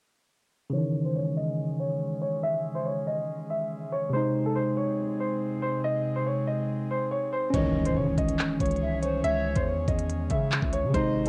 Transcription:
0.70 C#3 E3 G#3 C#5
0.77 D#3
1.05 C5
1.16 C#5
1.37 D#5
1.80 C#5
2.21 C#5
2.43 E5
2.75 C5
2.85 C#5
3.07 D#5
3.50 E5
3.92 C#5
4.10 C3 G#3 C5
4.16 D#4
4.46 A4
4.56 C5
4.77 C#5
5.20 C5
5.62 C5
5.84 D#5
6.16 C5
6.26 C#5
6.47 D#5
6.91 C5
7.11 C#5
7.33 C5
7.50 C#2 E3 G#3 C#4 C#5 D#5, kick, closed hi-hat, impact
7.57 D#3
7.85 C5, closed hi-hat
7.96 C#3 C#5
8.07 C#2
8.18 C#2 D#5, kick, closed hi-hat
8.28 closed hi-hat
8.39 clap
8.60 C#2 C#5, kick, closed hi-hat
8.66 closed hi-hat
8.71 closed hi-hat
8.76 closed hi-hat
8.82 E5
8.92 C2
9.02 C5 C#5, closed hi-hat
9.24 C#2 C#5 E5, closed hi-hat
9.55 E2 C5, kick, closed hi-hat
9.66 C#5
9.88 E2 D#5, kick, closed hi-hat
9.99 closed hi-hat
10.10 closed hi-hat
10.30 C#3 E5, kick, closed hi-hat
10.52 clap
10.62 C#2, kick
10.73 C#5, closed hi-hat
10.84 C#3
10.90 C3 G#3
10.94 G#1 C3 G#3 D#4 C5 D#5, kick, closed hi-hat

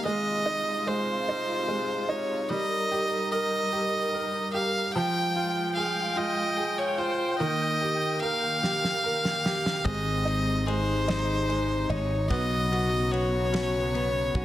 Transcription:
Already playing: D#3 A#3 D#4
0.05 C3 G#3 F4 D#5
0.46 D#4
0.87 G#3 C5
1.28 D#4
1.68 G#3
2.09 D#4 C#5
2.49 G3 D#4 A#4 D#5
2.91 G4
3.32 A#4 D#5
3.73 G4
4.14 A#4
4.54 G4 F5
4.94 F3 G#3 F4 G5
5.36 F4
5.75 G#4 F5
6.16 F4 D#5
6.57 G#4
6.78 C#5
6.98 F4 C5
7.39 D#3 A#3 D#5
7.82 G4
8.20 A#4 F5
8.63 G4, snare
8.85 snare
9.04 A#4
9.25 snare
9.45 G4, snare
9.66 snare
9.85 G#1 C3 G#3 C4 D#5, kick, ride
10.25 C4 D#4, ride
10.65 G#3 D#4 G#4 C5, ride
11.08 D#4, snare, ride
11.49 G#3, ride
11.90 G#1 D#4 C#5, ride
12.29 B1 C#3 F#3 B3 F#4 D#5, kick, ride
12.72 B3 F#4, ride
13.12 B3 F#4 C#5, ride
13.53 C#4 F#4, snare, ride
13.94 B3, ride
14.35 B1 C#4 F#4, kick, ride

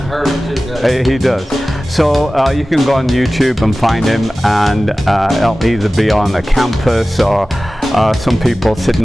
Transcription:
0.25 A1, snare, clap, closed hi-hat
0.57 kick, closed hi-hat
0.74 snare
0.88 F#1, closed hi-hat
1.05 kick
1.20 F#2, snare, closed hi-hat
1.37 snare
1.51 snare, clap, closed hi-hat
1.68 F#1, kick, snare
1.83 E1, open hi-hat
1.99 F1
2.15 F#1, kick, closed hi-hat
2.46 E1, kick, closed hi-hat
2.78 snare, clap, closed hi-hat
2.94 F#1
3.09 kick, closed hi-hat
3.26 A1, kick, snare
3.41 muted fingered electric bass stroke, closed hi-hat
3.57 F#1, kick
3.73 snare, closed hi-hat
3.89 A1, kick, snare
4.03 F#1, snare, clap, closed hi-hat
4.22 snare
4.35 F1, open hi-hat
4.66 F#1, kick, closed hi-hat
4.98 F#1, kick, closed hi-hat
5.29 A1, snare, clap, closed hi-hat
5.61 kick, closed hi-hat
5.80 snare
5.93 F#1, closed hi-hat
6.10 kick
6.25 F#2, snare, closed hi-hat
6.43 snare
6.55 snare, clap, closed hi-hat
6.73 F#1, kick, snare
6.87 E1, open hi-hat
7.04 F1
7.19 F#1, kick, closed hi-hat
7.51 E1, kick, closed hi-hat
7.83 snare, clap, closed hi-hat
7.98 F#1
8.14 kick, closed hi-hat
8.30 A1, kick, snare
8.46 F#2, closed hi-hat
8.62 kick
8.77 F#2, snare, closed hi-hat
8.94 E2, kick, snare

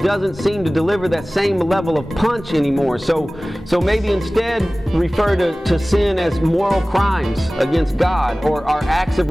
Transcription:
Already playing: G2 D3 E4 B4
0.00 G2 A3 B3 D4 E4, cross-stick, high agogo, shaker
0.13 low woodblock, shaker
0.27 shaker
0.39 G2 A3 B3 D4 E4, cross-stick, high agogo, shaker
0.53 shaker
0.65 G2 A3 B3 D4 E4, shaker
0.79 shaker
0.92 cross-stick, high agogo, shaker
1.05 G2 A3 B3 D4 E4, shaker
1.18 low woodblock, shaker
1.32 high agogo, shaker
1.44 G2 A3 B3 D4 E4, cross-stick, shaker
1.58 shaker
1.71 D2 F3 A3 D4 E4 E5, high agogo, shaker
1.85 shaker
1.97 cross-stick, shaker
2.11 F3 A3 D4 E4, cross-stick, high agogo, shaker
2.24 low woodblock, shaker
2.37 shaker
2.49 F3 A3 D4 E4, cross-stick, high agogo, shaker
2.63 shaker
2.76 F3 A3 D4 E4, shaker
2.90 shaker
3.02 cross-stick, high agogo, shaker
3.16 F3 A3 D4 E4, shaker
3.28 low woodblock, shaker
3.42 F3 A3 D4 E4, high agogo, shaker
3.55 cross-stick, shaker
3.69 shaker
3.81 C2 E3 G3 C4 E4 G4, kick, crash, high agogo, shaker
3.95 shaker
4.07 G3 C4 E4 A4 C5, cross-stick, shaker
4.21 E3 G3 C4 E4, cross-stick, high agogo, shaker
4.34 low woodblock, shaker
4.48 F4 A4, shaker
4.60 G1 E3 G3 C4 E4 G4 A4 C5, kick, cross-stick, open hi-hat, high agogo, shaker
4.74 shaker
4.86 C2 E3 G3 C4 E4 G4 D5, kick, shaker
5.00 shaker
5.13 D4 F4 A4 B4 D5, kick, cross-stick, high agogo, shaker
5.26 D2 E3 G3 C4 E4 C5 E5, shaker
5.39 C4 E4 G4 D5, low woodblock, shaker
5.53 high agogo, shaker
5.65 C2 E3 G3 C4 E4 C5 E5, cross-stick, shaker
5.79 A4 C5, shaker
5.92 D2 F#3 A3 C4 E4 F#4 A4, kick, high agogo, shaker
6.06 shaker
6.18 A3 C4 E4 B4 D5, cross-stick, shaker
6.32 F#3 A3 C4 E4, kick, cross-stick, high agogo, shaker
6.45 low woodblock, shaker
6.58 A4 C5, shaker
6.70 A1 F#3 A3 C4 D4 E4 F#4 A4 C5, kick, cross-stick, open hi-hat, high agogo, shaker
6.84 shaker
6.97 C2 F#3 A3 C4 E4 A4 D5, shaker
7.11 shaker
7.23 D4 F#4 A4 B4 D5, kick, cross-stick, high agogo, shaker
7.37 D2 F#3 A3 C4 E4 C5 E5, shaker
7.49 C4 D4 F#4 A4 D5, low woodblock, shaker
7.63 high agogo, shaker
7.76 F#1, cross-stick, shaker
7.90 shaker
8.02 G1 A3 B3 D4 E4 G4, kick, high agogo, shaker
8.17 shaker
8.28 G3 B3 E4 G4 B4, cross-stick, shaker
8.42 A3 B3 D4 E4, cross-stick, high agogo, shaker
8.55 low woodblock, shaker
8.69 F4 A4, shaker
8.81 D1 A3 B3 D4 E4 G4 B4, kick, cross-stick, open hi-hat, high agogo, shaker
8.95 shaker
9.07 G1 A3 B3 D4 E4 B4 D5, kick, shaker
9.21 shaker

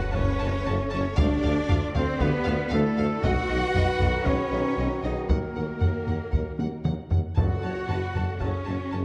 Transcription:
Already playing: C#3 A3 F#4 A4 B4 C#5 F#5
0.12 F#1 F#2 C#4 C#5 A5, taiko
0.39 F#1 F#2 A5
0.65 F#1 F#2 A4 A5
0.90 F#1 F#2 C#4 C#5 A5
1.16 D2 D3 D4 G4 D5 F5, taiko
1.43 D2 F5
1.68 D2 F4 F5, taiko low
1.94 D2 C4 A4 C5 F5, taiko low
2.19 D2 B3 G4 B4 F5, taiko
2.44 D2 F4 F5
2.69 D2 A3 E4 A4 F5
2.97 D2 F5
3.21 B1 F#3 D#4 F#4 B4 D#5 F#5, taiko
3.26 D#3
3.49 B1 D#5
3.74 B1 B4 D#5, taiko low
4.00 B1 A4 D#5, taiko low
4.25 B1 C#4 G#4 C#5 D#5, taiko
4.51 B1 D#5
4.77 B1 F#4 D#5
5.03 B1 D#4 G#4 D#5
5.27 D#2 A#3 A#4 F#5, taiko
5.55 D#2 F#5
5.80 D#2 F#5, taiko low
6.07 D#2 F#5, taiko low
6.32 D#2 F#5, taiko
6.59 D#2 F#5, taiko high
6.84 D#2 F#5, taiko mid
7.10 D#2 F#5, taiko low
7.35 F#1 F#2 C#3 F#3 F#4 A4 F#5 A5, taiko
7.62 F#1 F#2 C#5 A5
7.89 F#1 F#2 B4 A5, taiko low
8.15 F#1 F#2 A4 A5, taiko low
8.39 F#1 F#2 C#3 F#3 C#4 F#4 G#4 A4 C#5 A5, taiko
8.65 F#1 F#2 F#4 A5
8.91 F#1 F#2 G#4 A5

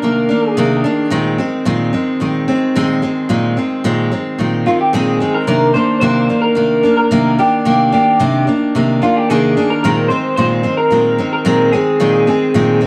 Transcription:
Already playing: A#4
0.02 C3 D#3 A#3 D4
0.29 D#3 A#3 D4
0.49 G#4
0.57 C3 D#3 A#3 D4
0.84 D#3 A#3 D4
1.10 A#2 D#3 G#3 C4
1.38 D#3 G#3 C4
1.65 A#2 D#3 G#3 C4
1.93 D#3 G#3 C4
2.20 A#2 D#3 G#3 C4
2.48 D#3 G#3 C4
2.75 A#2 D#3 G#3 C4
3.02 D#3 G#3 C4
3.29 A#2 D#3 G#3 C4
3.57 D#3 G#3 C4
3.84 A#2 D#3 G#3 C4
4.12 D#3 G#3 C4
4.39 A#2 D#3 G#3 C4
4.66 D#3 G#3 C4 F4
4.81 G4
4.93 A#2 D#3 G#3 C4 G#4
5.20 D#3 G#3 C4
5.34 A#4
5.47 C3 D#3 A#3 D4 A#4
5.74 D#3 A#3 D4 C5
6.00 C3 D#3 A#3 D4 C5
6.29 D#3 A#3 D4
6.42 A#4
6.55 C3 D#3 A#3 D4
6.83 D#3 A#3 D4
6.97 A#4
7.11 C3 D#3 A#3 D4
7.38 D#3 A#3 D4 G4
7.65 C3 D#3 A#3 D4
7.92 D#3 A#3 D4 G4
8.19 C3 D#3 A#3 D4
8.47 D#3 A#3 D4
8.75 C3 D#3 A#3 D4
9.02 D#3 A#3 D4 F4
9.16 G4
9.29 C3 D#3 A#3 D4 G#4
9.57 D#3 A#3 D4
9.70 A#4
9.83 A#2 D#3 G#3 C4 A#4
10.08 D#3 G#3 C4 C5
10.36 A#2 D#3 G#3 C4 C5
10.63 D#3 G#3 C4
10.77 A#4
10.91 A#2 D#3 G#3 C4
11.18 D#3 G#3 C4
11.33 A#4
11.45 A#2 D#3 G#3 C4
11.72 D#3 G#3 C4 G#4
12.00 A#2 D#3 G#3 C4
12.27 D#3 G#3 C4 G#4
12.54 A#2 D#3 G#3 C4
12.81 D#3 G#3 C4

